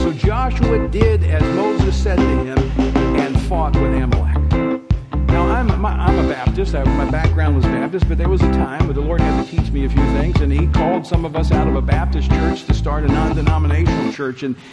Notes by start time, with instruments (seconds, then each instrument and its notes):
0.24 sub bass A1, clean electric guitar A2, kick, hi-hat pedal
0.63 clean electric guitar C3 C4 E4 A4 C5, kick, closed hi-hat
0.87 sub bass A1
1.01 sub bass E2, clean electric guitar A2, kick, cross-stick
1.40 clean electric guitar C3 C4 E4 A4 C5, kick, open hi-hat
1.64 clean electric guitar C4 E4 A4 C5
1.79 sub bass C2, clean electric guitar G2, kick, snare
2.18 sub bass C2, clean electric guitar A2 C4 E4 G4 C5, snare
2.57 sub bass A1, clean electric guitar C3, kick, snare
2.79 snare
2.96 clean electric guitar C3 C4 E4 G4 C5, snare
3.18 snare
3.35 sub bass A1, clean electric guitar A2, kick
3.74 clean electric guitar C3 C4 E4 A4 C5, kick, closed hi-hat
3.97 clean electric guitar C3
4.13 sub bass D2, kick, cross-stick
4.36 clean electric guitar D3
4.51 clean electric guitar E3 C4 E4 A4 C5, kick, closed hi-hat
4.91 kick
5.13 sub bass C2, clean electric guitar D3
5.29 sub bass B1, clean electric guitar C3 C4 E4 G4 C5, kick, cross-stick, open hi-hat
5.69 sub bass C2, clean electric guitar C3, kick, cross-stick, hi-hat pedal
6.07 clean electric guitar D3 C4 E4 G4 C5, kick, open hi-hat
6.46 sub bass A1, clean electric guitar A2, kick, hi-hat pedal
6.85 clean electric guitar C3 A3 C4 E4 A4, kick, open hi-hat
7.09 sub bass A1, clean electric guitar C3
7.24 sub bass E2, kick, cross-stick, hi-hat pedal
7.48 clean electric guitar D3
7.63 clean electric guitar E3 A3 C4 E4 A4, kick, closed hi-hat
8.02 sub bass C2, kick
8.25 clean electric guitar D3
8.40 sub bass C2, clean electric guitar C3 G3 C4 E4 G4, kick, cross-stick, closed hi-hat
8.80 sub bass A1, clean electric guitar C3, kick, cross-stick
9.18 clean electric guitar A2 G3 C4 E4 G4, kick, open hi-hat
9.58 sub bass A1, clean electric guitar A2, kick, hi-hat pedal
9.97 clean electric guitar C3 A3 C4 E4 A4, kick, open hi-hat
10.20 clean electric guitar C3
10.36 sub bass D2, kick, cross-stick, hi-hat pedal
10.59 clean electric guitar D3
10.74 clean electric guitar E3 A3 C4 E4 A4, kick, closed hi-hat
11.14 kick
11.36 sub bass C2, clean electric guitar D3
11.52 sub bass B1, clean electric guitar C3 G3 C4 E4 G4, kick, cross-stick, closed hi-hat
11.92 sub bass C2, clean electric guitar C3, kick, cross-stick
12.30 clean electric guitar D3 G3 C4 E4 G4, kick, open hi-hat
12.70 sub bass A1, clean electric guitar A2, kick, hi-hat pedal
13.09 clean electric guitar C3 A3 C4 E4 A4, kick, open hi-hat
13.31 sub bass A1, clean electric guitar C3
13.47 sub bass E2, kick, cross-stick, hi-hat pedal
13.71 clean electric guitar D3
13.86 clean electric guitar E3 A3 C4 E4 A4, kick, open hi-hat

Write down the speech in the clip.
So Joshua did as Moses said to him and fought with Amalek. Now, I'm, I'm a Baptist. I, my background was Baptist, but there was a time where the Lord had to teach me a few things, and He called some of us out of a Baptist church to start a non denominational church, and,